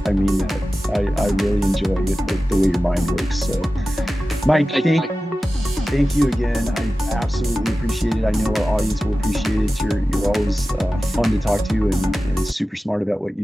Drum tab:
CC |----------------|----------------|----------------|x---------------|
HH |x-oxx-oxx-oxx-ox|x-oxx-oxx-oxx-ox|x-oxx-ox--------|x-oxx-oxx-oxx-ox|
SD |----o-------o---|----o-------o---|----o-o---------|----o-------o---|
T2 |-o-o------oo----|-o-o------oo----|-o-o------------|-o-o------oo----|
BD |o---o---o---o---|o---o---o---o---|o---o-----------|o---o---o---o---|

CC |----------------|----------------|----------------|
HH |x-oxx-oxx-oxx-ox|x-oxx-oxx-oxx-ox|x-oxx-oxx-oxx-ox|
SD |----o-------o---|----o-------o---|----o-------o---|
T2 |-o-o------oo----|-o-o------oo----|-o-o------oo----|
BD |o---o---o---o---|o---o---o---o---|o---o---o---o---|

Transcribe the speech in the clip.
I mean that. I I really enjoy it, the, the way your mind works. So, Mike, thank, thank you thank you again. I absolutely appreciate it. I know our audience will appreciate it. You're you're always uh, fun to talk to and and super smart about what you